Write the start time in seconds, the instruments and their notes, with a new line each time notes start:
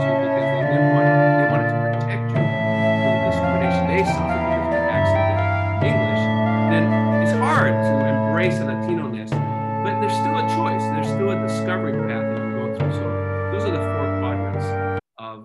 Already playing: harp A2 C#3 A3 C#4 E4, cello C#3, trombone C#4, flute A5
0.00 recorder E5
0.19 recorder C#5
0.40 recorder E5
0.60 cello D3, harp D3 A3 D4 F4, trombone F4, recorder D5, flute A5, frame drum
1.07 frame drum
1.49 harp A#2, cello A#2, frame drum
1.93 frame drum
2.32 harp A2 E3 A3 C#4, recorder E5, flute A5
2.36 cello A2, trombone C#4, frame drum
3.22 harp F2, cello F2
3.42 recorder F5
3.64 recorder G5
3.86 recorder A5
4.04 harp E2 A#3 G4, cello E2, recorder G5
4.08 trombone E4, flute A#5, frame drum
4.29 recorder F5
4.50 recorder E5, frame drum
4.71 recorder D5
4.93 cello G2, harp G2, recorder E5, frame drum
5.16 recorder G5
5.35 recorder F5, frame drum
5.78 cello A2, harp A3 D4 E4, trombone D4, recorder E5, flute A5, frame drum
5.82 harp A2
6.46 recorder F5
6.68 recorder D5
6.90 recorder E5
7.11 recorder D5
7.34 recorder A#4
7.51 harp A3 E4, recorder C#5
7.55 harp A2, cello A2, trombone E4, flute A5, frame drum
8.01 frame drum
8.45 frame drum
8.89 frame drum
9.32 harp A2, cello A2, trombone C#4, recorder A4, flute A5, frame drum
10.20 harp A3 C#4 E4
11.05 harp A3 C#4 E4, trombone C#4, recorder A4, flute E5, frame drum
11.50 frame drum
11.91 harp A3 C#4, trombone C#4, recorder A4, flute C#5, frame drum
11.97 harp E4, flute A#4
12.06 flute C#5
12.37 frame drum
12.79 cello G2, harp G2, trombone D4, recorder A#4, flute D5, frame drum
13.67 harp A#3 D4 G4, flute E5
14.34 flute F5
14.51 harp A#3 D4 G4, trombone D4, recorder A#4, flute G5, frame drum